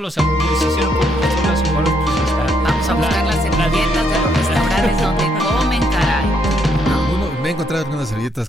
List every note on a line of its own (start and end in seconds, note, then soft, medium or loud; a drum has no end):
0.19 0.62 C2 loud
0.19 1.23 D#3 loud
0.19 3.49 D#4 medium
0.19 1.19 A#4 loud
0.19 5.15 A#4 medium
0.19 3.49 C5 medium
0.19 3.49 G5 medium
0.19 0.81 C6 loud
0.19 closed hi-hat medium
0.40 1.62 D6 medium
0.40 open hi-hat medium
0.61 0.78 D#2 loud
0.61 0.80 D#4 loud
0.61 closed hi-hat medium
0.76 0.91 C2 loud
0.82 1.86 D#4 medium
0.82 1.86 C6 medium
0.82 closed hi-hat medium
0.92 1.22 C2 loud
1.02 snare loud
1.02 clap medium
1.02 closed hi-hat medium
1.23 1.43 C2 loud
1.23 2.28 A#3 medium
1.23 1.43 C5 medium
1.23 2.63 A#5 medium
1.23 snare loud
1.23 clap medium
1.23 closed hi-hat medium
1.30 closed hi-hat medium
1.37 closed hi-hat medium
1.44 2.14 C2 loud
1.44 2.48 G3 medium
1.44 2.94 G#5 medium
1.44 closed hi-hat medium
1.65 1.85 D#3 medium
1.65 closed hi-hat medium
1.86 2.90 D#3 medium
1.86 2.48 C6 loud
1.86 closed hi-hat medium
2.07 2.26 D5 medium
2.07 3.29 D6 medium
2.07 closed hi-hat soft
2.07 open hi-hat medium
2.17 2.47 C2 loud
2.17 snare medium
2.17 closed hi-hat medium
2.27 2.47 D#4 medium
2.27 closed hi-hat medium
2.48 3.08 C2 loud
2.48 3.52 D#4 medium
2.48 3.00 C6 medium
2.48 closed hi-hat medium
2.69 2.89 D#5 medium
2.69 4.09 A#5 medium
2.69 snare loud
2.69 clap medium
2.69 closed hi-hat medium
2.90 3.52 A#3 medium
2.90 3.49 F5 medium
3.01 3.52 C6 medium
3.11 3.51 C2 loud
3.11 3.53 G3 medium
3.11 closed hi-hat medium
3.32 3.51 D#3 medium
3.32 closed hi-hat medium
3.52 4.22 D#1 loud
3.52 4.57 D#3 medium
3.52 6.82 D#4 medium
3.52 5.17 D#5 medium
3.52 4.53 D#5 loud
3.52 6.82 G5 medium
3.52 4.15 C6 loud
3.52 closed hi-hat medium
3.73 4.95 D6 medium
3.73 open hi-hat medium
3.94 4.14 D#4 loud
3.94 closed hi-hat medium
4.15 5.19 D#4 medium
4.15 5.19 C6 medium
4.15 closed hi-hat medium
4.25 4.55 D#2 loud
4.35 snare loud
4.35 clap medium
4.35 closed hi-hat medium
4.56 4.77 D#1 loud
4.56 5.19 A#3 medium
4.56 4.76 F5 medium
4.56 5.96 A#5 medium
4.56 snare loud
4.56 clap medium
4.56 closed hi-hat medium
4.64 closed hi-hat medium
4.70 closed hi-hat medium
4.77 5.17 D#1 loud
4.77 5.19 G3 medium
4.77 6.27 G#5 medium
4.77 closed hi-hat medium
4.98 5.18 D#3 medium
4.98 closed hi-hat medium
5.19 6.23 D#3 medium
5.19 6.84 C5 medium
5.19 6.84 G#5 medium
5.19 5.37 C6 loud
5.19 closed hi-hat medium
5.40 5.60 G5 medium
5.40 5.79 D6 medium
5.40 open hi-hat medium
5.50 5.80 G#1 loud
5.61 5.81 D#4 medium
5.61 closed hi-hat medium
5.82 6.14 G#1 loud
5.82 6.86 D#4 loud
5.82 6.00 C6 medium
5.82 closed hi-hat medium
5.92 closed hi-hat medium
6.02 6.22 G#5 medium
6.02 6.32 A#5 medium
6.02 snare loud
6.02 clap medium
6.02 closed hi-hat medium
6.13 6.23 C2 loud
6.23 6.43 G#1 loud
6.23 6.86 G#3 medium
6.23 6.82 C5 medium
6.34 6.83 C6 medium
6.44 6.84 G#1 loud
6.44 6.85 G3 medium
6.44 closed hi-hat soft
6.51 closed hi-hat medium
6.58 closed hi-hat medium
6.65 6.85 D#3 medium
6.65 snare loud
6.65 clap medium
6.65 closed hi-hat medium
6.75 snare medium
6.86 7.25 C2 loud
6.86 7.05 D#3 medium
6.86 7.05 G3 medium
6.86 7.05 A#3 medium
6.86 7.05 C4 medium
6.86 7.05 C5 medium
6.86 7.05 C6 medium
6.86 crash medium